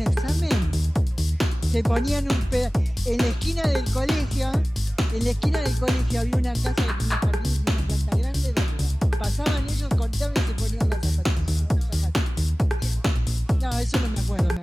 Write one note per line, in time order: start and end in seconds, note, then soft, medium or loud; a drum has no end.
0.06 kick loud
0.06 closed hi-hat medium
0.17 cross-stick medium
0.17 closed hi-hat medium
0.28 0.45 D#2 loud
0.28 open hi-hat loud
0.40 closed hi-hat medium
0.51 kick loud
0.51 snare loud
0.51 closed hi-hat medium
0.62 0.70 D#2 medium
0.62 closed hi-hat soft
0.73 0.90 D#2 loud
0.73 open hi-hat medium
0.84 closed hi-hat medium
0.96 kick loud
0.96 closed hi-hat medium
1.07 closed hi-hat medium
1.18 1.35 D#2 medium
1.18 open hi-hat loud
1.29 closed hi-hat medium
1.40 kick loud
1.40 snare loud
1.40 closed hi-hat medium
1.51 closed hi-hat soft
1.63 1.79 D#2 medium
1.63 open hi-hat loud
1.74 closed hi-hat soft
1.85 kick loud
1.85 closed hi-hat medium
1.96 cross-stick medium
1.96 closed hi-hat medium
2.07 2.24 F#1 loud
2.07 open hi-hat loud
2.19 closed hi-hat medium
2.30 kick loud
2.30 snare loud
2.30 closed hi-hat medium
2.41 2.49 F#1 medium
2.41 closed hi-hat medium
2.52 2.69 F#1 loud
2.52 open hi-hat medium
2.63 closed hi-hat medium
2.75 kick loud
2.75 closed hi-hat medium
2.86 closed hi-hat medium
2.97 3.14 F#1 medium
2.97 open hi-hat loud
3.08 closed hi-hat medium
3.19 kick loud
3.19 snare loud
3.19 closed hi-hat medium
3.31 closed hi-hat medium
3.42 3.58 F#1 medium
3.42 open hi-hat medium
3.53 closed hi-hat medium
3.64 kick loud
3.64 closed hi-hat loud
3.75 cross-stick medium
3.75 closed hi-hat medium
3.86 4.03 G#1 loud
3.86 open hi-hat loud
3.98 closed hi-hat medium
4.09 kick loud
4.09 snare loud
4.09 closed hi-hat medium
4.20 4.28 G#1 medium
4.20 closed hi-hat medium
4.31 4.48 G#1 loud
4.31 open hi-hat medium
4.42 closed hi-hat medium
4.54 kick loud
4.54 closed hi-hat loud
4.65 closed hi-hat medium
4.76 4.93 G#1 medium
4.76 open hi-hat loud
4.87 closed hi-hat medium
4.98 kick loud
4.98 snare loud
4.98 closed hi-hat medium
5.10 closed hi-hat medium
5.21 5.37 G#1 medium
5.21 open hi-hat medium
5.32 closed hi-hat medium
5.43 kick loud
5.43 closed hi-hat loud
5.54 cross-stick medium
5.54 closed hi-hat medium
5.66 5.82 A#1 loud
5.66 cross-stick medium
5.66 open hi-hat loud
5.77 closed hi-hat medium
5.88 kick loud
5.88 snare loud
5.88 closed hi-hat loud
5.99 6.08 A#1 medium
5.99 closed hi-hat medium
6.10 6.27 A#1 loud
6.10 open hi-hat medium
6.21 closed hi-hat medium
6.33 kick loud
6.33 closed hi-hat medium
6.44 closed hi-hat medium
6.55 6.72 A#1 loud
6.55 open hi-hat loud
6.66 cross-stick medium
6.66 closed hi-hat medium
6.78 kick loud
6.78 snare loud
6.78 closed hi-hat loud
6.89 clap medium
6.89 closed hi-hat medium
7.00 7.17 A#1 medium
7.00 open hi-hat medium
7.11 clap loud
7.11 closed hi-hat medium
7.22 kick loud
7.22 closed hi-hat loud
7.34 cross-stick medium
7.34 closed hi-hat medium
7.45 7.61 C#2 loud
7.45 open hi-hat loud
7.56 closed hi-hat medium
7.67 kick loud
7.67 snare loud
7.67 closed hi-hat medium
7.78 7.87 C#2 medium
7.78 closed hi-hat medium
7.89 8.06 C#2 loud
7.89 open hi-hat loud
8.01 closed hi-hat medium
8.12 kick loud
8.12 closed hi-hat loud
8.23 closed hi-hat medium
8.34 8.51 C#2 medium
8.34 open hi-hat loud
8.45 closed hi-hat medium
8.57 kick loud
8.57 snare loud
8.57 closed hi-hat medium
8.68 closed hi-hat medium
8.79 8.96 C#2 medium
8.79 open hi-hat medium
8.90 closed hi-hat medium
9.01 kick loud
9.01 closed hi-hat loud
9.13 cross-stick medium
9.13 closed hi-hat medium
9.24 9.41 G#1 loud
9.24 open hi-hat loud
9.35 closed hi-hat medium
9.46 kick loud
9.46 snare loud
9.46 closed hi-hat medium
9.57 9.66 G#1 medium
9.57 closed hi-hat medium
9.68 9.85 G#1 loud
9.68 open hi-hat loud
9.80 closed hi-hat medium
9.91 kick loud
9.91 closed hi-hat medium
10.02 closed hi-hat medium
10.13 10.30 G#1 medium
10.13 open hi-hat loud
10.25 closed hi-hat medium
10.36 kick loud
10.36 snare loud
10.36 closed hi-hat medium
10.47 closed hi-hat medium
10.58 10.75 G#1 medium
10.58 open hi-hat loud
10.69 closed hi-hat medium
10.80 kick loud
10.80 closed hi-hat loud
10.92 cross-stick medium
10.92 closed hi-hat medium
11.03 11.20 D#2 loud
11.03 open hi-hat loud
11.14 closed hi-hat medium
11.25 kick loud
11.25 snare loud
11.25 closed hi-hat medium
11.37 11.45 D#2 medium
11.37 closed hi-hat medium
11.48 11.65 D#2 loud
11.48 open hi-hat loud
11.59 closed hi-hat medium
11.70 kick loud
11.70 closed hi-hat medium
11.81 closed hi-hat medium
11.92 12.09 D#2 medium
11.92 open hi-hat loud
12.04 closed hi-hat medium
12.15 kick loud
12.15 snare loud
12.15 closed hi-hat medium
12.26 closed hi-hat medium
12.37 12.54 D#2 medium
12.37 open hi-hat loud
12.49 closed hi-hat medium
12.60 kick loud
12.60 closed hi-hat medium
12.71 cross-stick medium
12.71 closed hi-hat medium
12.82 12.99 A#1 loud
12.82 open hi-hat loud
12.93 closed hi-hat medium
13.04 kick loud
13.04 snare loud
13.04 closed hi-hat medium
13.16 13.24 A#1 medium
13.16 closed hi-hat soft
13.27 13.44 A#1 loud
13.27 open hi-hat loud
13.38 closed hi-hat soft
13.49 kick loud
13.49 closed hi-hat medium
13.60 closed hi-hat medium
13.72 13.88 A#1 medium
13.72 open hi-hat loud
13.83 closed hi-hat soft
13.94 kick loud
13.94 snare loud
13.94 closed hi-hat medium
14.05 closed hi-hat soft
14.16 14.33 A#1 medium
14.16 open hi-hat loud
14.28 closed hi-hat medium
14.39 kick loud
14.39 closed hi-hat medium
14.50 cross-stick medium
14.50 closed hi-hat medium